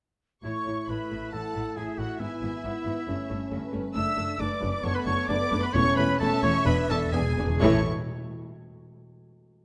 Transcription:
0.43 A1 A2 A3 E4 C#5 C#6
0.66 A1 A2 A3 E4
0.88 A1 A2 A3 E4 B4 E5 B5
1.11 A1 A2 A3 E4
1.31 A1 A2 A3 E4 A4 F#5 A5
1.54 A1 A2 A3 E4
1.76 A1 A2 A3 E4 G#4 E5 G#5
1.98 A1 A2 A3 E4 F#4 F#5
2.19 G#1 G#2 B3 E4 E5 G#5
2.42 G#1 G#2 B3 E4
2.64 G#1 G#2 B3 E4 B4
2.85 G#1 G#2 B3 E4
3.07 G1 G2 A3 C#4 C#5
3.29 G1 G2 A3 C#4
3.51 G1 G2 A3 C#4 B4
3.72 G1 G2 A3 C#4
3.94 F#1 F#2 A3 D4 A4 E5 E6
4.17 F#1 F#2 A3 D4
4.38 F#1 F#2 A3 D4 B4 D5 D6
4.61 F#1 F#2 A3 C#4 D4
4.81 F#1 F#2 A3 B3 D4 A4 C#5 C#6
4.94 B4 B5
5.06 F#1 F#2 A3 D4 C#5 C#6
5.28 F#1 F#2 A3 B3 D4 B4 D5 D6
5.51 F#1 F#2 A3 D4
5.62 B4 B5
5.73 E1 E2 A3 C#4 E4 C#5 C#6
5.96 E1 E2 A3 E4 B4 B5
6.19 E1 E2 A3 C#4 E4 A4 E5 A5
6.42 E1 E2 A3 E4 C#5 C#6
6.65 E1 E2 B3 D4 B4 B5
6.81 E2
6.88 E1 E2 B3 D4 A4 A5
6.97 E2
7.06 E2
7.12 E1 E2 B3 D4 G#4 G#5
7.21 E2
7.30 E2
7.37 E1 E2 B3 D4
7.47 E2
7.60 A1 A2 E3 A3 E4 A4 C#5 C#6

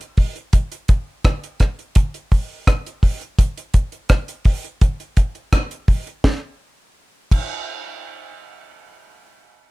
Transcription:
0.01 closed hi-hat
0.17 kick, open hi-hat
0.36 closed hi-hat
0.53 kick, closed hi-hat
0.72 closed hi-hat
0.88 kick, closed hi-hat
1.24 kick, cross-stick, closed hi-hat
1.43 closed hi-hat
1.60 kick, cross-stick, closed hi-hat
1.79 closed hi-hat
1.95 kick, closed hi-hat
2.14 closed hi-hat
2.32 kick, open hi-hat
2.67 kick, cross-stick, closed hi-hat
2.86 closed hi-hat
3.03 kick, open hi-hat
3.21 closed hi-hat
3.39 kick, closed hi-hat
3.57 closed hi-hat
3.74 kick, closed hi-hat
3.92 closed hi-hat
4.09 kick, cross-stick, closed hi-hat
4.28 closed hi-hat
4.45 kick, open hi-hat
4.64 closed hi-hat
4.81 kick, closed hi-hat
5.00 closed hi-hat
5.17 kick, closed hi-hat
5.35 closed hi-hat
5.53 kick, cross-stick, closed hi-hat
5.71 closed hi-hat
5.88 kick, open hi-hat
6.07 closed hi-hat
6.24 kick, snare
7.31 kick, crash

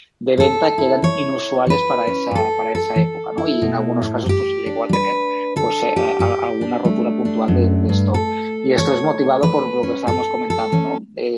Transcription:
0.38 A2 A4
0.78 E4
1.02 E3 C#5
1.67 E3 B4
2.07 C#4
2.31 A2
2.35 A4
2.75 A4
2.96 E3
3.38 E4
3.62 B2
4.02 A2
4.26 G2 G4
4.66 D4
4.89 G3 B4
5.56 D3 A4
5.96 G4
6.19 G2 G4
6.61 D4
6.85 G3 A3
7.25 D4
7.48 F#2
7.89 G2
8.14 A2 A4
8.78 E3 C#5
9.42 E3 B4
9.83 C#4
10.07 A2 A4
10.50 A4
10.72 E3 C#4

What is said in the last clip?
venta que eran inusuales para esa, para esa época, ¿no? Y en algunos casos pues se llegó a tener pues alguna rotura puntual de, stock. Y esto es motivado por lo que estábamos comentando, ¿no?